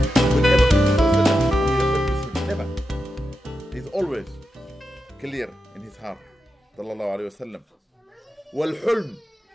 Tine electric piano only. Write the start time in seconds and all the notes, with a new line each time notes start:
0.17 E3 A3 D4 G4 B4
0.71 E3 A3 D4 G4 C5
1.26 E3 A3 D4 G4 B4
1.81 E3 A3 D4 G4 C5
2.35 E3 A3 D4 G4 B4
2.89 E3 A3 D4 G4 B4
3.45 E3 A3 D4 G4 A4
4.00 E3 A3 D4 G4 B4
4.55 E3 A3 D4 G4 D5
5.09 E3 A3 D4 G4 A4
5.64 E3 A3 D4 G4 D5
6.19 E3 A3 D4 G4 B4
6.72 E3 A3 D4 G4 D5